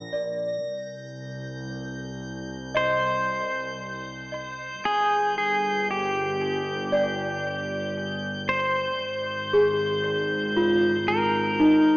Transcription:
0, 0, Header, 1, 5, 480
1, 0, Start_track
1, 0, Key_signature, -3, "minor"
1, 0, Tempo, 1047120
1, 303, Time_signature, 4, 2, 24, 8
1, 2701, Tempo, 1038062
1, 5510, End_track
2, 0, Start_track
2, 0, Title_t, "Synth texture"
2, 0, Program_c, 0, 99
2, 0, Note_on_c, 0, 94, 75
2, 306, Note_on_c, 0, 91, 78
2, 317, Note_off_c, 0, 94, 0
2, 5510, Note_off_c, 0, 91, 0
2, 5510, End_track
3, 0, Start_track
3, 0, Title_t, "Celesta"
3, 0, Program_c, 1, 8
3, 0, Control_c, 1, 64, 127
3, 58, Note_on_c, 1, 74, 41
3, 310, Control_c, 1, 64, 0
3, 401, Control_c, 1, 64, 127
3, 523, Note_off_c, 1, 74, 0
3, 1259, Note_on_c, 1, 75, 56
3, 2230, Control_c, 1, 64, 0
3, 2299, Control_c, 1, 64, 127
3, 2431, Note_off_c, 1, 75, 0
3, 3177, Note_on_c, 1, 74, 60
3, 4152, Control_c, 1, 64, 0
3, 4224, Control_c, 1, 64, 127
3, 4352, Note_off_c, 1, 74, 0
3, 4384, Note_on_c, 1, 68, 52
3, 4862, Note_on_c, 1, 65, 61
3, 5339, Note_on_c, 1, 63, 58
3, 5510, Note_off_c, 1, 63, 0
3, 5510, Note_off_c, 1, 65, 0
3, 5510, Note_off_c, 1, 68, 0
3, 5510, End_track
4, 0, Start_track
4, 0, Title_t, "Pedal steel guitar"
4, 0, Program_c, 2, 26
4, 1269, Note_on_c, 2, 72, 89
4, 2225, Note_on_c, 2, 68, 79
4, 2254, Note_off_c, 2, 72, 0
4, 2461, Note_off_c, 2, 68, 0
4, 2466, Note_on_c, 2, 68, 67
4, 2706, Note_off_c, 2, 68, 0
4, 2708, Note_on_c, 2, 67, 63
4, 3647, Note_off_c, 2, 67, 0
4, 3902, Note_on_c, 2, 72, 95
4, 5100, Note_on_c, 2, 70, 87
4, 5137, Note_off_c, 2, 72, 0
4, 5510, Note_off_c, 2, 70, 0
4, 5510, End_track
5, 0, Start_track
5, 0, Title_t, "Double bass section"
5, 0, Program_c, 3, 48
5, 0, Note_on_c, 3, 34, 73
5, 277, Note_off_c, 3, 34, 0
5, 302, Note_on_c, 3, 36, 67
5, 2198, Note_off_c, 3, 36, 0
5, 2220, Note_on_c, 3, 31, 75
5, 4120, Note_off_c, 3, 31, 0
5, 4141, Note_on_c, 3, 32, 82
5, 5510, Note_off_c, 3, 32, 0
5, 5510, End_track
0, 0, End_of_file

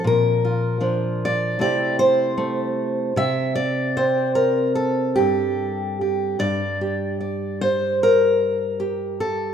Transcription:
0, 0, Header, 1, 2, 480
1, 0, Start_track
1, 0, Tempo, 784314
1, 24, Time_signature, 4, 2, 24, 8
1, 2424, Tempo, 815217
1, 3864, Tempo, 793651
1, 5753, End_track
2, 0, Start_track
2, 0, Title_t, "Steel-string acoustic guitar"
2, 0, Program_c, 0, 25
2, 0, Note_on_c, 0, 53, 65
2, 26, Note_on_c, 0, 46, 74
2, 44, Note_on_c, 0, 70, 94
2, 273, Note_on_c, 0, 65, 50
2, 486, Note_off_c, 0, 53, 0
2, 493, Note_on_c, 0, 53, 62
2, 497, Note_on_c, 0, 62, 48
2, 749, Note_off_c, 0, 70, 0
2, 765, Note_on_c, 0, 74, 95
2, 948, Note_off_c, 0, 62, 0
2, 952, Note_off_c, 0, 46, 0
2, 956, Note_off_c, 0, 65, 0
2, 973, Note_on_c, 0, 48, 71
2, 974, Note_off_c, 0, 53, 0
2, 976, Note_on_c, 0, 57, 49
2, 979, Note_off_c, 0, 74, 0
2, 984, Note_on_c, 0, 64, 47
2, 987, Note_on_c, 0, 67, 47
2, 987, Note_on_c, 0, 74, 105
2, 1216, Note_off_c, 0, 74, 0
2, 1218, Note_on_c, 0, 72, 111
2, 1446, Note_off_c, 0, 57, 0
2, 1453, Note_on_c, 0, 57, 67
2, 1908, Note_off_c, 0, 57, 0
2, 1915, Note_off_c, 0, 64, 0
2, 1928, Note_off_c, 0, 48, 0
2, 1936, Note_on_c, 0, 48, 78
2, 1939, Note_off_c, 0, 72, 0
2, 1942, Note_on_c, 0, 76, 108
2, 2173, Note_off_c, 0, 76, 0
2, 2175, Note_on_c, 0, 74, 101
2, 2426, Note_off_c, 0, 67, 0
2, 2427, Note_on_c, 0, 60, 60
2, 2429, Note_on_c, 0, 72, 88
2, 2652, Note_off_c, 0, 72, 0
2, 2654, Note_on_c, 0, 70, 84
2, 2889, Note_off_c, 0, 70, 0
2, 2891, Note_on_c, 0, 69, 89
2, 2898, Note_off_c, 0, 74, 0
2, 3127, Note_on_c, 0, 67, 78
2, 3140, Note_off_c, 0, 48, 0
2, 3145, Note_on_c, 0, 43, 57
2, 3625, Note_off_c, 0, 67, 0
2, 3632, Note_on_c, 0, 67, 41
2, 3839, Note_off_c, 0, 60, 0
2, 3848, Note_off_c, 0, 43, 0
2, 3855, Note_on_c, 0, 43, 66
2, 3856, Note_off_c, 0, 67, 0
2, 3858, Note_on_c, 0, 74, 105
2, 3861, Note_off_c, 0, 69, 0
2, 4110, Note_on_c, 0, 67, 47
2, 4340, Note_off_c, 0, 74, 0
2, 4347, Note_on_c, 0, 74, 43
2, 4594, Note_on_c, 0, 72, 98
2, 4832, Note_off_c, 0, 72, 0
2, 4847, Note_on_c, 0, 70, 92
2, 5308, Note_off_c, 0, 67, 0
2, 5310, Note_on_c, 0, 67, 50
2, 5553, Note_off_c, 0, 70, 0
2, 5556, Note_on_c, 0, 69, 77
2, 5753, Note_off_c, 0, 43, 0
2, 5753, Note_off_c, 0, 67, 0
2, 5753, Note_off_c, 0, 69, 0
2, 5753, Note_off_c, 0, 74, 0
2, 5753, End_track
0, 0, End_of_file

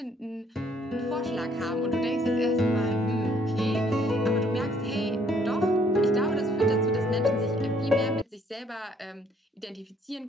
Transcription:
0, 0, Header, 1, 3, 480
1, 0, Start_track
1, 0, Key_signature, 4, "minor"
1, 0, Tempo, 691244
1, 388, Time_signature, 3, 2, 24, 8
1, 866, Tempo, 665927
1, 2786, Tempo, 685714
1, 3746, Tempo, 657174
1, 5890, End_track
2, 0, Start_track
2, 0, Title_t, "Felt piano"
2, 0, Program_c, 0, 0
2, 3988, Note_on_c, 0, 66, 65
2, 4234, Note_on_c, 0, 68, 69
2, 4238, Note_off_c, 0, 66, 0
2, 4707, Note_on_c, 0, 69, 79
2, 4730, Note_off_c, 0, 68, 0
2, 5181, Note_on_c, 0, 73, 76
2, 5208, Note_off_c, 0, 69, 0
2, 5656, Note_off_c, 0, 73, 0
2, 5667, Note_on_c, 0, 73, 83
2, 5890, Note_off_c, 0, 73, 0
2, 5890, End_track
3, 0, Start_track
3, 0, Title_t, "Nylon-string guitar"
3, 0, Program_c, 1, 24
3, 386, Note_on_c, 1, 49, 60
3, 633, Note_on_c, 1, 59, 35
3, 872, Note_on_c, 1, 64, 51
3, 1106, Note_off_c, 1, 59, 0
3, 1115, Note_on_c, 1, 59, 44
3, 1349, Note_off_c, 1, 64, 0
3, 1357, Note_on_c, 1, 64, 49
3, 1584, Note_off_c, 1, 59, 0
3, 1592, Note_on_c, 1, 59, 51
3, 1799, Note_off_c, 1, 49, 0
3, 1818, Note_off_c, 1, 64, 0
3, 1823, Note_off_c, 1, 59, 0
3, 1830, Note_on_c, 1, 45, 67
3, 2066, Note_on_c, 1, 57, 46
3, 2308, Note_on_c, 1, 61, 54
3, 2540, Note_off_c, 1, 57, 0
3, 2548, Note_on_c, 1, 57, 44
3, 2551, Note_on_c, 1, 73, 56
3, 2660, Note_off_c, 1, 73, 0
3, 2668, Note_on_c, 1, 76, 63
3, 2780, Note_off_c, 1, 76, 0
3, 2782, Note_off_c, 1, 61, 0
3, 2790, Note_on_c, 1, 61, 55
3, 2792, Note_on_c, 1, 73, 64
3, 2899, Note_off_c, 1, 73, 0
3, 2914, Note_on_c, 1, 71, 51
3, 3016, Note_off_c, 1, 57, 0
3, 3025, Note_on_c, 1, 57, 54
3, 3242, Note_off_c, 1, 45, 0
3, 3248, Note_off_c, 1, 71, 0
3, 3256, Note_off_c, 1, 61, 0
3, 3261, Note_off_c, 1, 57, 0
3, 3271, Note_on_c, 1, 49, 55
3, 3511, Note_on_c, 1, 56, 40
3, 3748, Note_on_c, 1, 64, 51
3, 3982, Note_off_c, 1, 56, 0
3, 3991, Note_on_c, 1, 56, 40
3, 4226, Note_off_c, 1, 49, 0
3, 4234, Note_on_c, 1, 49, 49
3, 4467, Note_off_c, 1, 64, 0
3, 4476, Note_on_c, 1, 64, 47
3, 4693, Note_off_c, 1, 56, 0
3, 4701, Note_off_c, 1, 49, 0
3, 4709, Note_off_c, 1, 64, 0
3, 4721, Note_on_c, 1, 45, 65
3, 4959, Note_on_c, 1, 52, 39
3, 5201, Note_on_c, 1, 57, 54
3, 5440, Note_on_c, 1, 61, 49
3, 5672, Note_on_c, 1, 64, 51
3, 5882, Note_off_c, 1, 52, 0
3, 5890, Note_off_c, 1, 45, 0
3, 5890, Note_off_c, 1, 57, 0
3, 5890, Note_off_c, 1, 61, 0
3, 5890, Note_off_c, 1, 64, 0
3, 5890, End_track
0, 0, End_of_file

